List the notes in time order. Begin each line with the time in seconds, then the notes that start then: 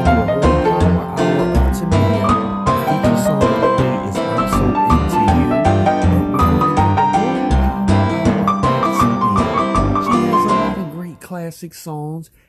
0.05 D#2 F2 C3 F5
0.27 D#5, muted upright bass stroke
0.42 D2 F2 D3 D#3 A3 C4 F4 C5
0.64 F2 C3 C4 F4 A4
0.80 F2 C3
1.02 muted upright bass stroke
1.17 F2 D3 D#3 A3 C4 F4
1.39 A#1 F2 C3 C4 F4
1.54 C2 C3 G3
1.77 muted upright bass stroke
1.91 G2 C3 E3 A3 A#3 C4 E4
2.13 C3 G3 C4 E4, muted upright bass stroke
2.24 D6
2.29 G2 A2 C3 G3 D#6
2.51 muted upright bass stroke
2.66 C3 E3 A3 A#3 C4 E4 C6
2.87 C3 G3 C4 E4 G5, muted upright bass stroke
3.03 A#2 C3 G3 D#5
3.25 D#5, muted upright bass stroke
3.41 A2 C3 E3 A3 A#3 C4 E4 C5
3.62 C3 G3 C4 E4 C5, muted upright bass stroke
3.78 G2 C3 G3
4.00 muted upright bass stroke
4.15 C3 E3 A3 A#3 C4 E4
4.37 F#1 C3 G3 C4 E4 E6
4.52 G1 G2 D3 G3 D6
4.75 A5, muted upright bass stroke
4.90 D2 G2 E3 G3 B3 F4 D6
5.11 G2 D3 B3 F4 A5
5.27 E2 G2 D3 G5
5.50 E5, muted upright bass stroke
5.64 G2 E3 G3 B3 F4 G5
5.86 G2 D3 B3 F4 D#5 G5, muted upright bass stroke
6.02 F2 G2 D3 G3
6.25 muted upright bass stroke
6.34 D6
6.39 E2 G2 E3 G3 B3 F4 B5 D#6
6.61 G2 D3 B3 F4 B5 D#6, muted upright bass stroke
6.76 G2 D3 G5 A#5
6.97 G5 A#5
7.13 G2 E3 G3 B3 F4 G5
7.35 D2 G2 D3 B3 F4
7.50 C2 C3 G3
7.72 muted upright bass stroke
7.88 G2 C3 E3 A3 A#3 C4 E4
8.09 C3 G3 C4 E4, muted upright bass stroke
8.25 G2 A2 C3 G3
8.47 D6, muted upright bass stroke
8.63 C3 E3 A3 A#3 C4 E4 C6
8.83 C3 G3 C4 E4 D6, muted upright bass stroke
8.95 C#6
8.99 A#2 C3 G3 D6
9.21 C6, muted upright bass stroke
9.36 A2 C3 E3 A3 A#3 C4 E4 D6
9.54 C#6 D6
9.59 C3 G3 C4 E4, muted upright bass stroke
9.75 G1 G2 D3 G3 D6
9.95 D6, muted upright bass stroke
10.06 C#6
10.11 G2 E3 G3 B3 F4 D6
10.33 B1 G2 D3 B3 F4 C6
10.48 C2 C3 E3 A#3 C4 D4 E4 C6